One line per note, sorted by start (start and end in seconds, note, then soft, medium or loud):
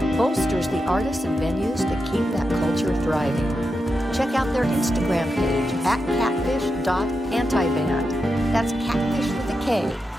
0.00 0.36 G3 medium
0.00 0.35 C4 medium
0.00 0.36 D#4 medium
0.00 0.36 G4 medium
0.36 0.72 C3 medium
0.36 0.70 G3 medium
0.36 0.70 C4 medium
0.36 0.71 D#4 medium
0.36 0.72 G4 loud
0.71 0.89 G3 medium
0.71 0.89 C4 medium
0.71 0.89 D#4 medium
0.71 0.88 G4 medium
0.90 1.26 C4 soft
0.90 1.25 D#4 medium
0.90 1.24 G4 medium
1.25 1.61 C4 medium
1.25 1.60 D#4 medium
1.25 1.59 G4 medium
1.60 1.78 C4 soft
1.60 1.78 D#4 soft
1.60 1.78 G4 soft
1.78 2.14 C3 medium
1.78 2.13 G3 medium
1.78 2.14 C4 medium
1.78 2.15 D#4 medium
1.78 2.15 G4 medium
2.14 2.32 F3 medium
2.14 2.32 A#3 medium
2.14 2.31 D4 medium
2.14 2.30 A#4 medium
2.31 2.49 A#3 soft
2.31 2.49 D4 medium
2.31 2.49 A#4 medium
2.50 2.86 D3 medium
2.50 2.84 F3 medium
2.50 2.85 A#3 medium
2.50 2.85 D4 medium
2.50 2.86 A#4 loud
2.85 3.20 F3 medium
2.85 3.20 A#3 medium
2.85 3.20 D4 medium
2.85 3.20 A#4 medium
3.20 3.57 D3 medium
3.20 3.54 F3 medium
3.20 3.55 A#3 medium
3.20 3.55 D4 loud
3.20 3.56 A#4 medium
3.55 3.74 F3 medium
3.55 3.74 A#3 medium
3.55 3.73 D4 medium
3.55 3.72 A#4 medium
3.73 4.10 A#3 soft
3.73 4.09 D4 soft
3.73 4.08 A#4 medium
4.09 4.45 A#3 medium
4.09 4.44 D4 medium
4.09 4.43 A#4 medium
4.44 4.62 A#3 soft
4.44 4.63 D4 soft
4.44 4.63 A#4 medium
4.63 4.99 D3 medium
4.63 4.98 F3 medium
4.63 4.99 A#3 medium
4.63 5.00 D4 medium
4.63 5.00 A#4 medium
5.00 5.18 F3 medium
5.00 5.18 A#3 medium
5.00 5.18 D4 medium
5.00 5.16 A#4 medium
5.17 5.35 A#3 soft
5.17 5.36 D4 medium
5.17 5.36 A#4 medium
5.36 5.70 F3 medium
5.36 5.71 C4 medium
5.36 5.72 F4 medium
5.36 5.72 G#4 loud
5.71 6.06 F3 medium
5.71 6.06 C4 medium
5.71 6.07 F4 medium
5.71 6.08 G#4 medium
6.07 6.42 F3 medium
6.07 6.43 C4 medium
6.07 6.43 F4 medium
6.07 6.44 G#4 loud
6.43 6.61 F3 medium
6.43 6.62 C4 medium
6.43 6.61 F4 medium
6.43 6.60 G#4 medium
6.61 6.97 C4 soft
6.61 6.96 F4 medium
6.61 6.95 G#4 medium
6.96 7.32 C4 medium
6.96 7.32 F4 medium
6.96 7.30 G#4 medium
7.31 7.50 C4 soft
7.31 7.51 F4 medium
7.31 7.50 G#4 medium
7.51 7.85 F3 medium
7.51 7.86 C4 medium
7.51 7.87 F4 medium
7.51 7.87 G#4 medium
7.86 8.04 F3 medium
7.86 8.05 C4 medium
7.86 8.04 F4 medium
7.86 8.03 G#4 medium
8.04 8.23 C4 medium
8.04 8.23 F4 medium
8.04 8.22 G#4 medium
8.22 8.58 G2 medium
8.22 8.58 D3 medium
8.22 8.57 G3 medium
8.22 8.58 A#3 medium
8.22 8.58 D4 medium
8.22 8.59 G4 medium
8.58 8.93 G3 medium
8.58 8.92 A#3 medium
8.58 8.93 D4 medium
8.58 8.93 G4 medium
8.93 9.29 G2 medium
8.93 9.29 D3 medium
8.93 9.28 G3 medium
8.93 9.28 A#3 medium
8.93 9.29 D4 medium
8.93 9.30 G4 loud
9.29 9.47 G3 medium
9.29 9.47 A#3 medium
9.29 9.46 D4 medium
9.29 9.46 G4 medium
9.47 9.83 G3 soft
9.47 9.83 A#3 medium
9.47 9.82 D4 medium
9.47 9.82 G4 medium
9.83 9.92 G3 soft
9.83 9.92 A#3 medium
9.83 9.92 D4 medium
9.83 9.92 G4 medium